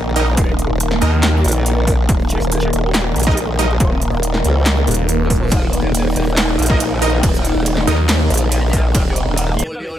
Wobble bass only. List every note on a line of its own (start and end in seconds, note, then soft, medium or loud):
0.00 0.36 A#1 loud
0.37 0.68 D#1 loud
0.70 1.00 D#1 loud
1.45 2.07 A#1 loud
2.09 2.39 D#1 loud
2.41 2.71 D#1 medium
2.73 3.14 D#1 loud
3.16 3.79 A#1 loud
3.80 4.11 D#1 loud
4.12 4.43 D#1 medium
4.44 4.86 C#2 loud
5.52 5.82 D#1 loud
5.84 6.14 D#1 loud
6.16 6.57 D#1 loud
6.59 7.21 A#1 loud
7.23 7.54 D#1 loud
7.55 7.86 D#1 loud
8.30 8.93 A#1 loud
8.95 9.25 D#1 loud
9.27 9.57 D#1 medium
9.59 9.64 D#1 loud